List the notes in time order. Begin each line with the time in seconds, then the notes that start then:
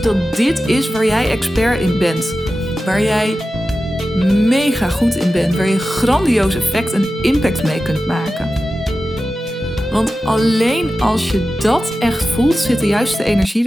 0.03 F1 C5, kick, closed hi-hat
0.33 snare, closed hi-hat
0.49 D2
0.63 B2 E3 A3 D4 G4 A4, closed hi-hat
0.80 snare
0.95 A4, muted fingered electric bass stroke, closed hi-hat
1.09 A1
1.25 G4, kick, closed hi-hat
1.40 F2
1.54 F1 B2 E3 A3 D4 G4, kick, closed hi-hat
1.58 B4
1.85 C2 B2 E3 A3 D4 A4, closed hi-hat
1.89 A4
2.16 muted fingered electric bass stroke, closed hi-hat
2.32 F1
2.45 F1 B2 E3 A3 D4 A4 B4, kick, closed hi-hat
2.77 C5, snare, closed hi-hat
2.92 D2
3.08 A4, closed hi-hat
3.23 B2 E3 A3 D4 G4, snare
3.38 E5, muted fingered electric bass stroke, closed hi-hat
3.53 A1 B2 E3 A3 D4 E4
3.69 E1 B2 E3 A3 D4 G4, kick, closed hi-hat
3.99 A4, closed hi-hat
4.23 C5
4.29 B1 B4, closed hi-hat
4.60 muted fingered electric bass stroke, closed hi-hat
4.75 E1
4.91 E1 D5, kick, closed hi-hat
5.21 snare, closed hi-hat
5.36 D2
5.51 B2 E3 A3 D4 E4 A4, closed hi-hat
5.66 snare
5.82 A4, muted fingered electric bass stroke, closed hi-hat
5.97 A1
6.12 G4, kick, closed hi-hat
6.27 E2
6.43 E1 B2 E3 A3 D4 G4 B4, kick, closed hi-hat
6.72 E2 B2 E3 A3 D4 A4, closed hi-hat
7.03 muted fingered electric bass stroke, closed hi-hat
7.19 E1
7.34 E1 B2 E3 A3 D4 A4 B4, kick, closed hi-hat
7.59 D5
7.65 C5, snare, closed hi-hat
7.80 G1
7.96 A4, closed hi-hat
8.11 B2 E3 A3 D4 G4
8.26 E5, muted fingered electric bass stroke, closed hi-hat
8.40 D2 B2 E3 A3 D4 G4
8.56 B2 E3 A3 D4 G4, kick, closed hi-hat
8.71 E1
8.86 F1 B2 E3 A3 D4 G4 A4, kick, closed hi-hat
9.16 C2 B4, closed hi-hat
9.47 muted fingered electric bass stroke, closed hi-hat
9.62 F1
9.78 F1 C5, kick, closed hi-hat
10.07 snare, closed hi-hat
10.22 D2 B4
10.37 B2 E3 A3 D4 E4 A4, closed hi-hat
10.54 snare
10.68 A4, muted fingered electric bass stroke, closed hi-hat
10.83 A1
10.99 G4, kick, closed hi-hat
11.14 F2
11.29 F1 B2 E3 A3 D4 G4 B4, kick, closed hi-hat
11.59 C2 B2 E3 A3 D4 G4 A4, closed hi-hat
11.90 muted fingered electric bass stroke, closed hi-hat
12.04 F1
12.21 F1 B2 E3 A3 D4 A4 B4, kick, closed hi-hat
12.51 C5, snare, closed hi-hat
12.65 D2
12.82 A4, closed hi-hat
12.95 B2 E3 A3 D4 G4
13.11 E5, muted fingered electric bass stroke, closed hi-hat
13.26 A1 B2 E3 A3 D4 F4
13.41 E1 B2 E3 A3 D4 G4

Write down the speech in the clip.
dat dit is waar jij expert in bent. Waar jij mega goed in bent. Waar je grandioos effect en impact mee kunt maken. Want alleen als je dat echt voelt, zit de juiste energie